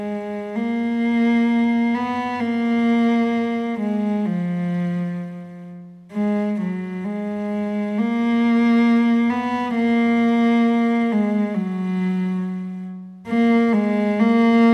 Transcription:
cello
Already playing: G#3
0.56 A#3
1.95 B3
2.40 A#3
3.80 G#3
4.26 F3
6.13 G#3
6.61 F#3
7.05 G#3
7.99 A#3
9.30 B3
9.76 A#3
11.13 G#3
11.55 F#3
13.28 A#3
13.73 G#3
14.20 A#3

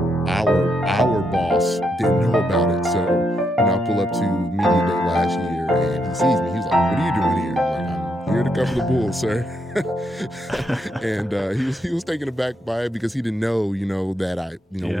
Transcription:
grand piano
Already playing: E1 E2
0.47 F1 F2 A4 C5 D#5
0.83 F5
0.98 C1 C2 D#5 F5 A5
1.34 G5
1.50 F3 A3 C4 A4 C5 F5
1.82 G5
2.02 F1 F2 A4 C5 F5
2.34 D#5
2.52 F2 F4 A#4 D5
2.85 F5
3.07 F3 A#3 D4 F4 C5
3.38 D5
3.58 A#2 A#4 D5 F5
4.11 F3 A#3 D4
4.59 G#5
4.63 F2 A3 C5 F5 A5
5.15 F3 A3 C4 G5
5.68 C2 A4 C5 F5
6.19 F3 A3 C4 C5 F5 A5
6.71 F2 E5 G5 A#5
7.22 E3 A#3 C4 A5
7.56 C5 E5 G5
7.75 F2
8.27 F#1 F#2
8.79 F2 C3 F5
9.85 A4 C5
9.89 F5

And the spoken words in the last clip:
our our boss didn't know about it. So, you know, I pull up to media day last year and he sees me. He was like, What are you doing here? I'm like, I'm here to cover the Bulls, sir. and uh, he was he was taken aback by it because he didn't know, you know, that I, you know, Yeah.